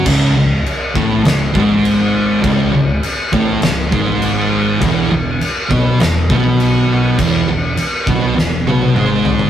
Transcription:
<<
  \new Staff \with { instrumentName = "Distorted electric guitar" } { \clef bass \time 4/4 \key cis \minor \tempo 4 = 101 <cis, cis>8 cis,8 r8 <a, a>8 cis,8 <gis, gis>4. | <cis, cis>8 cis,8 r8 <a, a>8 cis,8 <gis, gis>4. | <e, e>8 e,8 r8 <b, b>8 e,8 <b, b>4. | <e, e>8 e,8 r8 <b, b>8 e,8 <b, b>8 <gis, gis>4 | }
  \new Staff \with { instrumentName = "Distorted electric guitar" } { \clef bass \time 4/4 \key cis \minor <cis, cis>8 cis,8 r8 <a, a>8 cis,8 <gis, gis>4. | <cis, cis>8 cis,8 r8 <a, a>8 cis,8 <gis, gis>4. | <e, e>8 e,8 r8 <b, b>8 e,8 <b, b>4. | <e, e>8 e,8 r8 <b, b>8 e,8 <b, b>8 <gis, gis>4 | }
  \new Staff \with { instrumentName = "Fingered electric bass" } { \clef bass \time 4/4 \key cis \minor cis,,8 cis,,8 r8 a,,8 cis,,8 gis,,4. | cis,,8 cis,,8 r8 a,,8 cis,,8 gis,,4. | e,,8 e,,8 r8 b,,8 e,,8 b,,4. | e,,8 e,,8 r8 b,,8 e,,8 b,,8 gis,,4 | }
  \new DrumStaff \with { instrumentName = "Drums" } \drummode { \time 4/4 <cymc bd>4 cymc8 bd8 <cymc sn>8 bd8 cymc4 | <cymc bd>4 cymc8 bd8 <cymc sn>8 bd8 cymc4 | <cymc bd>4 cymc8 bd8 <cymc sn>8 bd8 cymc4 | <cymc bd>4 cymc8 bd8 sn8 tommh16 tommh16 toml8 tomfh16 tomfh16 | }
>>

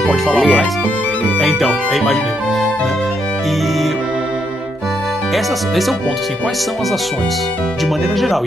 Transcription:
<<
  \new Staff \with { instrumentName = "Violin" } { \time 3/4 \key c \major \tempo 4 = 152 c'''4 d'''8 c'''16 d'''16 c'''8 d'''16 e'''16 | d'''4 d'''8 c'''8 b''8 g''8 | a''4 e''8 e''16 f''16 g''8 e''16 d''16 | d''4 c''4. r8 |
\key g \major a''4 g''8 fis''8 e''8 d''16 e''16 | d''4 d''4 g''8 fis''16 g''16 | fis''4 e''8 d''8 c''8 b'16 c''16 | }
  \new Staff \with { instrumentName = "Violin" } { \time 3/4 \key c \major a'8 g'8 f'4 c''4 | b'8 a'8 g'4 d'4 | c''4 c''4 b'4 | e'4 e'4. r8 |
\key g \major d''8 d''8 d''8 d''8 d''8 d''8 | b'8 b'8 b'8 b'8 b'8 b'8 | b'8 b'8 b'8 b'8 b'8 b'8 | }
  \new Staff \with { instrumentName = "Viola" } { \time 3/4 \key c \major g'4 f'4 a'4 | b'2 d''4 | c''4 c''4 d''4 | e''2~ e''8 r8 |
\key g \major b'8 b'8 b'8 b'8 b'8 b'8 | g'8 g'8 g'8 g'8 g'8 g'8 | g'8 g'8 g'8 g'8 g'8 g'8 | }
  \new Staff \with { instrumentName = "Cello" } { \clef bass \time 3/4 \key c \major f,4 g,4 a,4 | g,4 b,4 a,4 | a,4 g,2 | c2~ c8 r8 |
\key g \major g,4 g,4 g,4 | b,4 b,4 b,4 | e,4 e,4 e,4 | }
>>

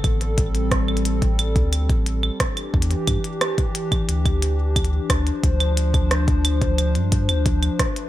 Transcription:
<<
  \new Staff \with { instrumentName = "Analog synth pad" } { \time 4/4 \key d \dorian \tempo 4 = 89 << { <g a'>2.~ <g a'>8 <e g'>8~ | <e g'>2.~ <e g'>8 <f c''>8~ | <f c''>2.~ <f c''>8 <a b'>8 | } \\ { c'2.~ c'8 d'8~ | d'1~ | d'1 | } >> }
  \new Staff \with { instrumentName = "Sub bass" } { \clef bass \time 4/4 \key d \dorian a,,2~ a,,16 d,8 a,,8 r8. | e,16 r16 g,16 r4 r16 d,4~ d,16 r16 d,16 r16 | d,2~ d,16 g,8 d,8 r8. | }
  \new DrumStaff \with { instrumentName = "Drums" } \drummode { \time 4/4 <cl hh bd>16 hh16 <hh bd>16 hh16 <hh bd ss>16 cl32 hh32 hh16 <hh bd>16 <cl hh>16 <hh bd>16 <cl hh>16 <hh bd>16 hh16 cl16 <hh bd ss>16 <cl hh>16 | bd32 hh32 hh16 <cl hh bd>16 hh16 <cl hh ss>16 <hh bd>16 hh16 <cl hh bd>16 hh16 <cl hh bd>16 hh8 <cl hh bd>32 hh16. <cl hh bd ss>16 hh16 | <hh bd>16 <cl hh>16 hh16 <cl hh bd>16 <hh ss>16 <hh bd>16 <cl hh>16 <hh bd>16 <cl hh>16 hh16 <hh bd>16 <cl hh>16 <hh bd>16 <cl hh>16 <hh bd ss>16 hh16 | }
>>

